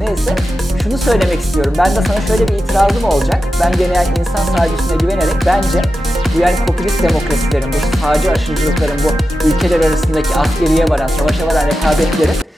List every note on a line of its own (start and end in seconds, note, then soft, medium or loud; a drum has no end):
0.00 12.42 C4 medium
0.00 impact medium
0.07 0.13 F1 medium
0.07 0.13 F3 medium
0.07 0.17 F4 medium
0.07 cross-stick medium
0.07 closed hi-hat medium
0.17 0.24 F1 loud
0.17 0.24 D#4 medium
0.17 open hi-hat loud
0.28 0.34 F1 medium
0.28 0.34 F3 medium
0.28 0.35 F#3 loud
0.28 cross-stick soft
0.28 closed hi-hat medium
0.38 0.45 F3 medium
0.38 0.43 C4 medium
0.38 kick loud
0.38 snare loud
0.38 closed hi-hat medium
0.49 0.55 F1 medium
0.49 0.58 F3 medium
0.49 0.55 C4 loud
0.49 closed hi-hat medium
0.59 0.66 F1 loud
0.59 0.69 F3 medium
0.59 0.66 F3 medium
0.59 cross-stick medium
0.59 open hi-hat medium
0.70 0.76 F1 medium
0.70 0.76 F3 medium
0.70 0.74 F#3 medium
0.70 closed hi-hat medium
0.80 0.87 C#4 medium
0.80 kick loud
0.80 cross-stick soft
0.80 closed hi-hat medium
0.91 0.97 F1 medium
0.91 1.00 F3 medium
0.91 0.97 F3 medium
0.91 closed hi-hat medium
1.01 1.08 F1 loud
1.01 1.05 F3 loud
1.01 1.08 C4 loud
1.01 open hi-hat loud
1.12 1.18 F1 medium
1.12 1.18 F3 medium
1.12 1.19 F#3 loud
1.12 cross-stick medium
1.12 closed hi-hat medium
1.22 1.29 F3 medium
1.22 kick loud
1.22 snare loud
1.22 closed hi-hat medium
1.33 1.39 F1 medium
1.33 1.39 F4 medium
1.33 cross-stick soft
1.33 closed hi-hat medium
1.43 1.50 F1 loud
1.43 1.49 F3 medium
1.43 open hi-hat loud
1.54 1.60 F1 medium
1.54 1.60 D#4 loud
1.54 closed hi-hat medium
1.64 1.70 F3 medium
1.64 1.68 F#3 medium
1.64 kick loud
1.64 cross-stick medium
1.64 closed hi-hat medium
1.75 1.81 F1 medium
1.75 1.81 F3 medium
1.75 1.84 F4 medium
1.75 closed hi-hat medium
1.85 1.92 F1 loud
1.85 1.91 C4 loud
1.85 cross-stick soft
1.85 open hi-hat loud
1.96 2.02 F1 medium
1.96 2.02 F3 medium
1.96 2.03 F#3 loud
1.96 closed hi-hat medium
2.06 2.12 F3 medium
2.06 2.10 C4 medium
2.06 kick loud
2.06 snare loud
2.06 closed hi-hat medium
2.16 2.23 F1 medium
2.16 2.26 F3 medium
2.16 2.23 C4 medium
2.16 cross-stick medium
2.16 closed hi-hat medium
2.16 zap medium
2.27 2.33 F1 loud
2.27 2.37 F3 medium
2.27 2.33 F3 medium
2.27 open hi-hat loud
2.37 2.44 F1 medium
2.37 2.44 F3 medium
2.37 2.42 F#3 medium
2.37 cross-stick soft
2.37 closed hi-hat medium
2.48 2.54 G#4 loud
2.48 kick loud
2.48 closed hi-hat medium
2.58 2.65 F1 loud
2.58 2.68 F3 medium
2.58 2.65 C4 medium
2.58 closed hi-hat medium
2.69 2.75 F1 loud
2.69 2.73 F3 loud
2.69 2.75 C4 medium
2.69 cross-stick medium
2.69 open hi-hat loud
2.79 2.86 F1 medium
2.79 2.87 F#3 loud
2.79 2.86 G#4 loud
2.79 closed hi-hat medium
2.90 2.97 F3 medium
2.90 2.96 C4 medium
2.90 kick loud
2.90 cross-stick soft
2.90 snare loud
2.90 closed hi-hat medium
3.00 3.07 F1 medium
3.00 3.07 C4 medium
3.00 closed hi-hat medium
3.11 3.17 F1 loud
3.11 3.17 G#4 medium
3.11 open hi-hat loud
3.21 3.28 F1 medium
3.21 3.28 C4 medium
3.21 cross-stick medium
3.21 closed hi-hat medium
3.32 3.36 F#3 medium
3.32 3.38 F#4 medium
3.32 kick loud
3.32 closed hi-hat medium
3.42 3.49 F1 medium
3.42 3.49 C4 medium
3.42 3.52 F4 medium
3.42 cross-stick soft
3.42 closed hi-hat medium
3.53 3.59 F1 loud
3.53 3.59 F4 loud
3.53 open hi-hat loud
3.63 3.70 F1 medium
3.63 3.71 F#3 loud
3.63 3.70 C4 medium
3.63 closed hi-hat medium
3.74 3.78 C4 medium
3.74 3.80 C4 medium
3.74 kick loud
3.74 cross-stick medium
3.74 snare loud
3.74 closed hi-hat medium
3.84 3.91 F1 medium
3.84 3.94 F3 medium
3.84 3.91 F4 loud
3.84 closed hi-hat medium
3.95 4.01 F1 medium
3.95 4.05 F3 medium
3.95 4.01 C4 medium
3.95 cross-stick soft
3.95 open hi-hat loud
4.05 4.12 F1 medium
4.05 4.10 F#3 medium
4.05 4.12 C4 medium
4.05 closed hi-hat medium
4.16 4.22 F4 medium
4.16 kick loud
4.16 closed hi-hat medium
4.26 4.33 F1 medium
4.26 4.36 F3 medium
4.26 4.33 C4 medium
4.26 cross-stick medium
4.26 closed hi-hat medium
4.37 4.43 F1 loud
4.37 4.41 F3 loud
4.37 4.43 D#4 loud
4.37 open hi-hat loud
4.47 4.54 F1 medium
4.47 4.55 F#3 loud
4.47 4.54 C4 medium
4.47 cross-stick soft
4.47 closed hi-hat medium
4.58 4.64 C4 medium
4.58 kick loud
4.58 snare loud
4.58 closed hi-hat medium
4.68 4.75 F1 medium
4.68 4.75 G#4 loud
4.68 closed hi-hat medium
4.79 4.85 F1 loud
4.79 4.85 C4 medium
4.79 cross-stick medium
4.79 open hi-hat loud
4.89 4.96 F1 medium
4.89 4.96 F4 loud
4.89 closed hi-hat medium
5.00 5.04 F#3 medium
5.00 5.06 C4 medium
5.00 kick loud
5.00 cross-stick soft
5.00 closed hi-hat medium
5.10 5.17 F1 medium
5.10 5.17 C4 medium
5.10 5.20 F4 medium
5.10 closed hi-hat medium
5.21 5.27 F1 loud
5.21 5.27 D#4 medium
5.21 open hi-hat loud
5.31 5.38 F1 medium
5.31 5.36 F3 medium
5.31 5.38 C4 medium
5.31 cross-stick medium
5.31 closed hi-hat medium
5.42 5.49 F#3 medium
5.42 5.48 C4 medium
5.42 kick loud
5.42 snare loud
5.42 closed hi-hat medium
5.52 5.59 F1 medium
5.52 5.57 F3 medium
5.52 5.59 C4 loud
5.52 cross-stick soft
5.52 closed hi-hat medium
5.63 5.69 F1 loud
5.63 5.73 F#3 medium
5.63 5.69 C4 medium
5.63 open hi-hat loud
5.73 5.80 F1 medium
5.73 5.78 F3 loud
5.73 5.80 C4 medium
5.73 closed hi-hat medium
5.84 5.90 A#4 medium
5.84 kick loud
5.84 closed hi-hat medium
5.94 6.01 D#1 medium
5.94 6.03 D#3 medium
5.94 6.00 A#3 medium
5.94 cross-stick soft
5.94 closed hi-hat medium
6.05 6.11 D#1 loud
6.05 6.09 D#3 loud
6.05 6.11 A#3 medium
6.05 6.17 C4 medium
6.05 open hi-hat loud
6.15 6.22 D#1 medium
6.15 6.22 F3 loud
6.15 6.21 A#4 medium
6.15 closed hi-hat medium
6.26 6.33 D#3 medium
6.26 6.32 A#3 medium
6.26 kick loud
6.26 cross-stick medium
6.26 snare loud
6.26 closed hi-hat medium
6.36 6.43 D#1 medium
6.36 6.42 A#3 medium
6.36 closed hi-hat medium
6.46 6.53 D#1 loud
6.46 6.53 D#4 medium
6.46 6.53 A4 medium
6.46 cross-stick soft
6.46 open hi-hat medium
6.57 6.64 D#1 medium
6.57 6.63 A#3 medium
6.57 6.64 D#4 medium
6.57 closed hi-hat medium
6.67 6.72 F3 medium
6.67 6.74 G4 medium
6.67 kick loud
6.67 closed hi-hat medium
6.78 6.85 D#1 medium
6.78 6.84 A#3 medium
6.78 6.88 D#4 medium
6.78 cross-stick medium
6.78 closed hi-hat medium
6.88 6.95 D#1 loud
6.88 6.95 G4 loud
6.88 open hi-hat loud
6.99 7.06 D#1 medium
6.99 7.06 F3 loud
6.99 7.05 A#3 medium
6.99 cross-stick soft
6.99 closed hi-hat medium
7.09 7.16 A#3 medium
7.09 7.14 A#3 medium
7.09 kick loud
7.09 snare loud
7.09 closed hi-hat medium
7.20 7.27 D#1 medium
7.20 7.29 D#3 medium
7.20 7.26 F4 loud
7.20 closed hi-hat medium
7.30 7.37 D#1 loud
7.30 7.40 D#3 medium
7.30 7.37 A#3 medium
7.30 cross-stick medium
7.30 open hi-hat medium
7.41 7.48 D#1 medium
7.41 7.45 F3 medium
7.41 7.47 A#3 medium
7.41 closed hi-hat medium
7.51 7.58 F4 medium
7.51 kick loud
7.51 cross-stick soft
7.51 closed hi-hat medium
7.62 7.68 D#1 loud
7.62 7.71 D#3 medium
7.62 7.68 A#3 medium
7.62 closed hi-hat medium
7.72 7.79 D#1 medium
7.72 7.77 D#3 loud
7.72 8.31 C4 loud
7.72 7.79 D#4 loud
7.72 open hi-hat loud
7.83 7.89 D#1 medium
7.83 7.90 F3 loud
7.83 7.89 A#3 medium
7.83 cross-stick medium
7.83 closed hi-hat medium
7.93 8.01 D#3 medium
7.93 8.00 A#3 medium
7.93 kick loud
7.93 snare loud
7.93 closed hi-hat medium
8.04 8.10 D#1 medium
8.04 8.10 A4 medium
8.04 cross-stick soft
8.04 closed hi-hat medium
8.14 8.21 D#1 loud
8.14 8.21 A#3 medium
8.14 open hi-hat medium
8.25 8.31 D#1 medium
8.25 8.31 G4 loud
8.25 closed hi-hat medium
8.35 8.40 F3 medium
8.35 8.42 A#3 medium
8.35 kick loud
8.35 cross-stick medium
8.35 closed hi-hat medium
8.46 8.52 D#1 medium
8.46 8.52 A#3 medium
8.46 8.56 D#4 medium
8.46 closed hi-hat medium
8.56 8.63 D#1 loud
8.56 8.63 F4 loud
8.56 cross-stick soft
8.56 open hi-hat loud
8.67 8.73 D#1 medium
8.67 8.74 F3 loud
8.67 8.73 A#3 medium
8.67 closed hi-hat medium
8.77 8.82 A#3 medium
8.77 8.84 A#3 medium
8.77 kick loud
8.77 snare loud
8.77 closed hi-hat medium
8.88 8.94 D#1 medium
8.88 8.97 D#3 medium
8.88 8.94 D#4 loud
8.88 cross-stick medium
8.88 closed hi-hat medium
8.98 9.05 D#1 loud
8.98 9.08 D#3 medium
8.98 9.05 A#3 medium
8.98 open hi-hat medium
9.09 9.15 D#1 medium
9.09 9.13 F3 medium
9.09 9.15 A#3 medium
9.09 cross-stick soft
9.09 closed hi-hat medium
9.19 9.26 A#4 medium
9.19 kick loud
9.19 closed hi-hat medium
9.30 9.36 D#1 loud
9.30 9.39 D#3 medium
9.30 9.36 D#4 medium
9.30 closed hi-hat medium
9.40 9.47 D#1 loud
9.40 9.45 D#3 loud
9.40 9.47 D#4 medium
9.40 cross-stick medium
9.40 open hi-hat loud
9.51 9.57 D#1 medium
9.51 9.58 F3 loud
9.51 9.57 A#4 medium
9.51 closed hi-hat medium
9.61 9.68 D#4 medium
9.61 kick loud
9.61 cross-stick soft
9.61 snare loud
9.61 closed hi-hat medium
9.72 9.78 D#1 medium
9.72 9.78 D#4 medium
9.72 closed hi-hat medium
9.82 9.89 D#1 loud
9.82 9.89 A#4 medium
9.82 open hi-hat medium
9.93 9.99 D#1 medium
9.93 9.99 D#4 medium
9.93 cross-stick medium
9.93 closed hi-hat medium
10.03 10.08 F3 medium
10.03 10.10 A4 medium
10.03 kick loud
10.03 closed hi-hat medium
10.14 10.20 D#1 medium
10.14 10.24 D#4 medium
10.14 10.20 D#4 medium
10.14 cross-stick soft
10.14 closed hi-hat medium
10.24 10.31 D#1 loud
10.24 10.31 A#4 loud
10.24 open hi-hat loud
10.35 10.41 D#1 medium
10.35 10.42 F3 loud
10.35 10.41 D#4 medium
10.35 closed hi-hat medium
10.45 10.50 A#3 medium
10.45 10.52 D#4 medium
10.45 kick loud
10.45 cross-stick medium
10.45 snare loud
10.45 closed hi-hat medium
10.56 10.62 D#1 medium
10.56 10.65 D#3 medium
10.56 10.62 G4 loud
10.56 closed hi-hat medium
10.66 10.73 D#1 loud
10.66 10.76 D#3 medium
10.66 10.73 D#4 medium
10.66 cross-stick soft
10.66 open hi-hat medium
10.77 10.83 D#1 medium
10.77 10.81 F3 medium
10.77 10.83 D#4 medium
10.77 closed hi-hat medium
10.87 10.94 G4 medium
10.87 kick loud
10.87 closed hi-hat medium
10.98 11.04 D#1 medium
10.98 11.07 D#3 medium
10.98 11.04 D#4 medium
10.98 cross-stick medium
10.98 closed hi-hat medium
11.08 11.15 D#1 medium
11.08 11.12 D#3 loud
11.08 11.14 F4 medium
11.08 open hi-hat loud
11.19 11.25 D#1 medium
11.19 11.26 F3 loud
11.19 11.25 D#4 medium
11.19 cross-stick soft
11.19 closed hi-hat medium
11.29 11.36 D#3 medium
11.29 11.35 D#4 medium
11.29 kick loud
11.29 snare loud
11.29 closed hi-hat medium
11.40 11.46 D#1 medium
11.40 11.46 A#4 medium
11.40 closed hi-hat medium
11.50 11.57 D#1 loud
11.50 11.56 D#4 medium
11.50 cross-stick medium
11.50 open hi-hat medium
11.61 11.67 D#1 medium
11.61 11.67 A#4 loud
11.61 closed hi-hat medium
11.71 11.75 F3 medium
11.71 11.77 D#4 medium
11.71 snare medium
11.71 closed hi-hat medium
11.82 11.88 D#1 medium
11.82 11.88 D#4 medium
11.82 11.92 D#4 medium
11.82 snare medium
11.82 closed hi-hat medium
11.92 11.99 D#1 loud
11.92 11.98 F4 loud
11.92 open hi-hat loud
11.92 zap medium
11.99 12.09 D#1 medium
11.99 12.10 F3 loud
11.99 12.09 D#4 medium
11.99 snare medium
11.99 closed hi-hat medium
12.13 12.17 A#3 medium
12.13 12.19 D#4 medium
12.13 snare loud
12.13 closed hi-hat medium
12.23 12.30 D#2 medium
12.23 12.33 D#3 medium
12.23 12.30 D#4 loud
12.23 snare loud
12.23 closed hi-hat medium
12.34 12.40 D#1 medium
12.34 12.42 D#3 medium
12.34 12.40 D#4 medium
12.34 open hi-hat medium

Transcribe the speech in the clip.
Neyse şunu söylemek istiyorum. Ben de sana şöyle bir itirazım olacak. Ben gene yani insan sağduyusuna güvenerek bence bu yani popülist demokrasilerin, bu sağcı aşırıcılıkların, bu ülkeler arasındaki askeriye varan, savaşa varan rekabetlerin